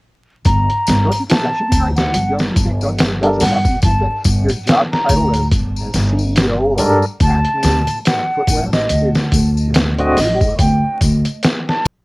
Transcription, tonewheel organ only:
3.22 G3 D4 A4 A#4
6.78 G3 D4 A4 A#4
9.98 D3 C4 F#4 D#5

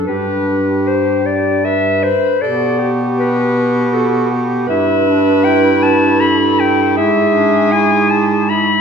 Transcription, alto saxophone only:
0.08 G4
0.48 G4
1.65 B4
2.41 A4
2.79 G4
3.92 F#4
4.30 G4
4.67 B4
6.20 A4
6.97 G#4
8.50 E4

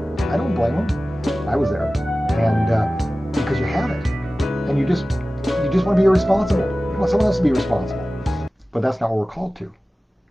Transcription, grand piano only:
Already playing: G#3 C#4 D#4 E4 B4
0.18 G3 D4 E4 F#4
0.22 B4
1.23 G3 D4 E4 F#4 B4
2.28 F#3 G3 D4 E4
2.33 C#5
3.33 F#3 D4 E4 F#4 B4
3.39 G3
4.39 G#3 C#4 D#4 E4 B4
5.43 G#3 C#4 D#4 E4
5.47 B4
6.49 G#3 C#4 D#4 E4
6.53 A4
6.59 B4
7.54 G#3 C#4 E4 D#5
7.58 B4
7.91 E5
8.26 G#5

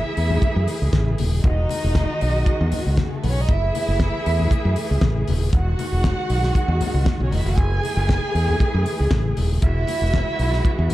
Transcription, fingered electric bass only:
0.17 E2
0.42 muted fingered electric bass stroke
0.56 F#2
0.82 C#2
0.93 A1
1.19 D#1
1.44 E1
1.84 E1
2.22 B1
2.47 muted fingered electric bass stroke
2.61 E2
2.87 C#2
3.24 B1
3.49 F#1
3.88 F#1
4.26 E2
4.51 muted fingered electric bass stroke
4.65 F#2
4.91 C#2
5.02 A1
5.29 D#1
5.53 E1
5.92 E1
6.30 B1
6.56 muted fingered electric bass stroke
6.68 E2
6.94 C#2
7.20 B1
7.32 E1
7.45 F1
7.58 F#1
7.97 F#1
8.35 E2
8.61 muted fingered electric bass stroke
8.74 F#2
9.00 C#2
9.11 A1
9.38 D#1
9.63 E1
10.02 E1
10.39 B1
10.65 muted fingered electric bass stroke
10.79 E2

